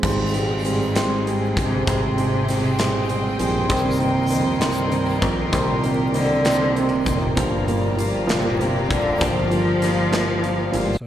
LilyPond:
<<
  \new Staff \with { instrumentName = "String section" } { \time 6/8 \key aes \lydian \tempo 4. = 65 << { <ees'' g'' c'''>2.~ | <ees'' g'' c'''>2.~ | <ees'' g'' c'''>2.~ | <ees'' g'' c'''>2. |
<d'' f'' bes''>2.~ | <d'' f'' bes''>2. | } \\ { aes'2.~ | aes'2. | bes'2.~ | bes'2. |
g'2.~ | g'2. | } >> }
  \new Staff \with { instrumentName = "Steel-string acoustic guitar" } { \time 6/8 \key aes \lydian r2. | r2. | r2. | r2. |
f8 bes8 f'8 bes8 d'8 f'8 | f8 bes8 f'8 bes8 d'8 f'8 | }
  \new Staff \with { instrumentName = "Felt piano" } { \clef bass \time 6/8 \key aes \lydian <g aes c'>8 <g aes c'>8 <g aes c'>8 <g aes c'>8 <g aes c'>8 <g aes c'>8 | <g aes c'>8 <g aes c'>8 <g aes c'>8 <g aes c'>8 <g aes c'>8 <g aes c'>8 | <ees bes c'>8 <ees bes c'>8 <ees bes c'>8 <ees bes c'>8 <ees bes c'>8 <ees bes c'>8 | <ees bes c'>8 <ees bes c'>8 <ees bes c'>8 <ees bes c'>8 <ees bes c'>8 <ees bes c'>8 |
<f g bes>8 <f g bes>8 <f g bes>8 <f g bes>8 <f g bes>8 <f g bes>8 | <f g bes>8 <f g bes>8 <f g bes>8 <f g bes>8 <f g bes>8 <f g bes>8 | }
  \new Staff \with { instrumentName = "Cello" } { \clef bass \time 6/8 \key aes \lydian aes,4 g,8 aes,4 c8 | c2 r8 g,8~ | g,4 f,8 g,4 bes,8 | bes,4 d4 c8 bes,8 |
g,4 g,8 bes,8 c8 d8 | f2~ f8 aes,8 | }
  \new Staff \with { instrumentName = "Fingered electric bass" } { \clef bass \time 6/8 \key aes \lydian aes,,2~ aes,,8 g,,8 | aes,,2~ aes,,8 bes,,8 | c,2~ c,8 bes,,8 | c,2~ c,8 f,,8 |
g,,2~ g,,8 f,,8 | g,,2~ g,,8 g,,8 | }
  \new DrumStaff \with { instrumentName = "Drums" } \drummode { \time 6/8 <cymc bd>8 hh8 hh8 <hh sn>8 hh8 <hh bd>8 | <hh bd>8 hh8 <hh sn>8 <hh sn>8 hh8 hh8 | <hh bd>8 hh8 hh8 <hh sn>8 hh8 <hh bd>8 | <hh bd>8 hh8 hh8 <hh sn>8 hh8 <hh bd>8 |
<hh bd>8 hh8 hh8 <hh sn>8 hh8 <hh bd>8 | <hh bd>8 hh8 <hh sn>8 <hh sn>8 hh8 hh8 | }
>>